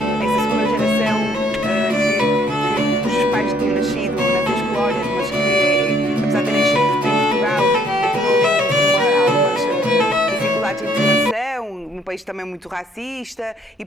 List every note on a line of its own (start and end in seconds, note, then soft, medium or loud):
0.00 1.91 D2 medium
0.00 0.22 A4 medium
0.09 0.21 A3 soft
0.09 0.22 B3 soft
0.09 0.21 D4 soft
0.21 0.37 G3 soft
0.21 0.38 A3 medium
0.21 0.37 B3 medium
0.21 0.35 D4 medium
0.21 0.39 B4 loud
0.36 0.49 A3 soft
0.36 0.50 B3 medium
0.36 0.49 D4 medium
0.36 0.67 A4 medium
0.49 0.66 G3 medium
0.49 0.66 A3 medium
0.49 0.66 B3 medium
0.49 0.64 D4 medium
0.65 0.78 A3 soft
0.65 0.78 B3 soft
0.65 0.77 D4 medium
0.65 0.78 B4 medium
0.77 0.94 A2 medium
0.77 0.94 E3 medium
0.77 0.94 A3 medium
0.77 0.93 C#4 medium
0.77 0.92 E4 medium
0.77 1.08 C#5 loud
0.93 1.06 A3 soft
0.93 1.06 C#4 soft
0.93 1.06 E4 soft
1.06 1.22 A2 medium
1.06 1.22 E3 medium
1.06 1.23 A3 medium
1.06 1.22 C#4 medium
1.06 1.20 E4 medium
1.06 1.36 A4 medium
1.21 1.33 A3 soft
1.21 1.34 C#4 soft
1.21 1.34 E4 medium
1.33 1.50 E3 medium
1.33 1.51 A3 medium
1.33 1.50 C#4 medium
1.33 1.49 E4 medium
1.33 1.64 C#5 medium
1.50 1.63 A3 soft
1.50 1.63 C#4 medium
1.50 1.62 E4 medium
1.62 1.79 A2 medium
1.62 1.79 E3 medium
1.62 1.79 A3 medium
1.62 1.78 C#4 medium
1.62 1.76 E4 medium
1.62 1.91 E5 medium
1.77 1.90 A3 soft
1.77 1.91 C#4 soft
1.77 1.90 E4 medium
1.90 2.06 D2 medium
1.90 6.48 D2 medium
1.90 2.07 A2 medium
1.90 2.07 D3 medium
1.90 2.07 A3 medium
1.90 2.06 D4 medium
1.90 2.05 F#4 medium
1.90 2.21 D5 loud
2.06 2.18 D3 soft
2.06 2.19 A3 soft
2.06 2.19 D4 soft
2.06 2.19 F#4 soft
2.19 2.35 D2 medium
2.19 2.36 A2 medium
2.19 2.36 D3 medium
2.19 2.35 A3 medium
2.19 2.34 D4 medium
2.19 2.32 F#4 medium
2.19 2.48 B4 medium
2.33 2.45 D3 soft
2.33 2.46 A3 soft
2.33 2.48 D4 soft
2.33 2.47 F#4 soft
2.47 2.63 D3 medium
2.47 2.64 A3 medium
2.47 2.63 D4 medium
2.47 2.62 F#4 medium
2.47 2.79 A4 medium
2.63 2.75 D3 soft
2.63 2.76 A3 soft
2.63 2.76 D4 soft
2.63 2.76 F#4 medium
2.75 2.92 D2 medium
2.75 2.92 A2 medium
2.75 2.93 D3 medium
2.75 2.92 A3 medium
2.75 2.91 D4 medium
2.75 2.90 F#4 medium
2.75 3.05 D5 medium
2.91 3.03 D3 soft
2.91 3.03 A3 soft
2.91 3.03 D4 soft
2.91 3.04 F#4 medium
3.03 3.20 G3 medium
3.03 3.20 B3 medium
3.03 3.20 D4 medium
3.03 3.18 G4 medium
3.03 3.46 B4 medium
3.19 3.31 B3 soft
3.19 3.32 D4 soft
3.19 3.32 G4 soft
3.32 3.48 G3 medium
3.32 3.49 B3 medium
3.32 3.48 D4 medium
3.32 3.46 G4 medium
3.47 3.59 B3 soft
3.47 3.60 D4 soft
3.47 3.60 G4 medium
3.59 3.76 G3 medium
3.59 3.77 B3 medium
3.59 3.77 D4 medium
3.59 3.75 G4 medium
3.76 3.87 B3 soft
3.76 3.88 D4 medium
3.76 3.88 G4 medium
3.88 4.05 G3 medium
3.88 4.05 B3 medium
3.88 4.05 D4 medium
3.88 4.03 G4 medium
4.04 4.17 B3 soft
4.04 4.18 D4 medium
4.04 4.17 G4 soft
4.17 4.34 A2 medium
4.17 4.34 E3 medium
4.17 4.34 B3 medium
4.17 4.34 C#4 medium
4.17 4.32 E4 medium
4.17 4.48 C#5 loud
4.33 4.46 B3 soft
4.33 4.46 C#4 soft
4.33 4.46 E4 soft
4.46 4.62 A2 medium
4.46 4.63 E3 medium
4.46 4.63 B3 medium
4.46 4.63 C#4 medium
4.46 4.61 E4 medium
4.46 4.76 A4 medium
4.62 4.74 B3 soft
4.62 4.74 C#4 soft
4.62 4.75 E4 soft
4.73 4.90 E3 medium
4.73 4.91 B3 medium
4.73 4.91 C#4 medium
4.73 4.89 E4 medium
4.73 4.92 B4 medium
4.90 5.03 B3 soft
4.90 5.03 C#4 medium
4.90 5.03 E4 medium
4.90 5.04 A4 medium
5.02 5.19 A2 medium
5.02 5.19 E3 medium
5.02 5.20 B3 medium
5.02 5.20 C#4 medium
5.02 5.18 E4 medium
5.02 5.21 B4 medium
5.19 5.33 B3 soft
5.19 5.33 C#4 soft
5.19 5.32 E4 soft
5.19 5.30 C#5 medium
5.30 5.48 D2 medium
5.30 5.48 A2 medium
5.30 5.48 D3 medium
5.30 5.49 A3 medium
5.30 5.47 D4 medium
5.30 5.46 F#4 medium
5.30 6.12 D5 loud
5.48 5.59 D3 soft
5.48 5.60 A3 soft
5.48 5.59 D4 soft
5.48 5.60 F#4 medium
5.59 5.76 D2 medium
5.59 5.76 A2 medium
5.59 5.76 D3 medium
5.59 5.76 A3 medium
5.59 5.75 D4 medium
5.59 5.73 F#4 medium
5.74 5.85 D3 soft
5.74 5.87 A3 medium
5.74 5.88 D4 medium
5.74 5.87 F#4 soft
5.86 6.03 D3 medium
5.86 6.04 A3 medium
5.86 6.03 D4 medium
5.86 6.02 F#4 medium
6.03 6.16 D3 soft
6.03 6.16 A3 medium
6.03 6.16 D4 medium
6.03 6.16 F#4 medium
6.16 6.32 D2 medium
6.16 6.32 A2 medium
6.16 6.33 D3 medium
6.16 6.33 A3 medium
6.16 6.32 D4 medium
6.16 6.31 F#4 medium
6.32 6.44 D3 soft
6.32 6.45 A3 soft
6.32 6.45 D4 medium
6.32 6.44 F#4 medium
6.32 6.45 C#5 medium
6.45 6.61 D2 medium
6.45 6.61 A2 medium
6.45 6.61 D3 medium
6.45 6.61 A3 medium
6.45 6.60 D4 medium
6.45 6.58 F#4 loud
6.45 6.77 D5 loud
6.59 6.70 D3 soft
6.59 6.71 A3 medium
6.59 6.72 D4 medium
6.59 6.72 F#4 medium
6.71 6.88 D3 medium
6.71 6.89 A3 medium
6.71 6.88 D4 medium
6.71 6.87 F#4 medium
6.75 7.02 B4 loud
6.88 7.01 D3 soft
6.88 7.01 A3 medium
6.88 7.01 D4 soft
6.88 7.00 F#4 medium
7.01 7.17 D2 medium
7.01 7.17 A2 medium
7.01 7.18 D3 medium
7.01 7.18 A3 medium
7.01 7.18 D4 loud
7.01 7.16 F#4 medium
7.01 7.33 A4 loud
7.18 7.28 D3 soft
7.18 7.29 A3 medium
7.18 7.30 D4 medium
7.18 7.29 F#4 medium
7.29 7.45 D3 medium
7.29 7.46 A3 medium
7.29 7.46 D4 medium
7.29 7.44 F#4 medium
7.29 7.46 B4 loud
7.46 7.57 D3 soft
7.46 7.58 A3 medium
7.46 7.58 D4 medium
7.46 7.58 F#4 medium
7.46 7.60 C#5 medium
7.57 7.73 E3 medium
7.57 7.74 G3 medium
7.57 7.74 B3 medium
7.57 7.72 G4 medium
7.57 7.76 B4 loud
7.73 7.85 G3 soft
7.73 7.86 B3 soft
7.73 7.85 G4 medium
7.73 7.86 A4 medium
7.85 8.01 E3 medium
7.85 8.02 G3 medium
7.85 8.01 B3 medium
7.85 8.04 G4 medium
7.85 8.00 G4 medium
8.01 8.12 G3 soft
8.01 8.13 B3 medium
8.01 8.13 G4 medium
8.01 8.14 A4 medium
8.13 8.29 E3 medium
8.13 8.30 G3 medium
8.13 8.30 B3 medium
8.13 8.28 G4 medium
8.13 8.46 B4 loud
8.29 8.40 G3 medium
8.29 8.42 B3 medium
8.29 8.42 G4 medium
8.41 8.57 E3 medium
8.41 8.58 G3 medium
8.41 8.57 B3 medium
8.41 8.61 E5 loud
8.57 8.69 G3 medium
8.57 8.69 B3 soft
8.57 8.69 G4 medium
8.57 8.73 C#5 loud
8.69 8.85 G2 medium
8.69 8.85 D3 medium
8.69 8.86 E3 medium
8.69 8.86 G3 medium
8.69 8.85 B3 medium
8.69 8.84 D4 loud
8.69 8.99 D5 loud
8.85 8.96 E3 soft
8.85 8.97 G3 medium
8.85 8.98 B3 soft
8.85 8.98 D4 medium
8.97 9.13 E3 medium
8.97 9.14 G3 medium
8.97 9.14 B3 medium
8.97 9.13 D4 medium
8.97 9.28 B4 loud
9.14 9.26 E3 soft
9.14 9.26 G3 soft
9.14 9.27 B3 medium
9.14 9.26 D4 soft
9.26 9.42 G2 medium
9.26 9.42 D3 medium
9.26 9.43 E3 medium
9.26 9.43 G3 medium
9.26 9.42 B3 medium
9.26 9.41 D4 medium
9.26 9.57 A4 loud
9.42 9.54 E3 soft
9.42 9.55 G3 medium
9.42 9.55 B3 medium
9.42 9.54 D4 medium
9.55 9.71 E3 medium
9.55 9.71 G3 medium
9.55 9.71 B3 medium
9.55 9.69 D4 medium
9.55 9.73 B4 medium
9.71 9.82 E3 soft
9.71 9.83 G3 medium
9.71 9.83 B3 medium
9.71 9.83 D4 medium
9.71 9.83 C#5 medium
9.83 9.98 A2 medium
9.83 9.99 E3 medium
9.83 9.99 A3 medium
9.83 9.99 C#4 medium
9.83 9.97 E4 medium
9.83 10.02 B4 loud
9.98 10.10 A3 soft
9.98 10.11 C#4 medium
9.98 10.11 E4 medium
9.98 10.13 A4 loud
10.10 10.26 E3 medium
10.10 10.27 A3 medium
10.10 10.27 C#4 medium
10.10 10.26 E4 medium
10.10 10.29 E5 loud
10.27 10.39 A3 soft
10.27 10.39 C#4 medium
10.27 10.39 E4 soft
10.27 10.39 D5 loud
10.39 10.55 A2 medium
10.39 10.55 E3 medium
10.39 10.55 A3 medium
10.39 10.55 C#4 medium
10.39 10.53 E4 medium
10.39 10.65 C#5 medium
10.54 10.67 A3 medium
10.54 10.67 C#4 soft
10.54 10.67 E4 medium
10.67 10.83 E3 medium
10.67 10.83 A3 medium
10.67 10.83 C#4 medium
10.67 10.82 E4 medium
10.83 10.95 A3 soft
10.83 10.96 C#4 soft
10.83 10.95 E4 medium
10.83 10.99 C#5 loud
10.95 11.11 D2 medium
10.95 11.11 A2 medium
10.95 11.11 D3 medium
10.95 11.12 A3 medium
10.95 11.12 D4 loud
10.95 11.10 F#4 loud
10.95 11.27 D5 loud
11.12 11.22 D3 soft
11.12 11.23 A3 soft
11.12 11.24 D4 medium
11.12 11.23 F#4 medium
11.23 11.31 D3 medium
11.23 11.31 A3 medium
11.23 11.31 D4 medium
11.23 11.31 F#4 medium
11.23 11.31 B4 loud